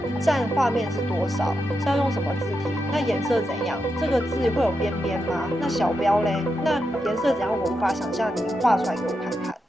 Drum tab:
SH |----------------|----------------|----------------|----------------|

SH |x-xxx-xxx-xxx-xx|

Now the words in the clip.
占画面是多少？”是要用什么字体？那颜色怎样？这个字会有边边吗？那小标嘞？那颜色怎样？我无法想象，你画出来给我看看。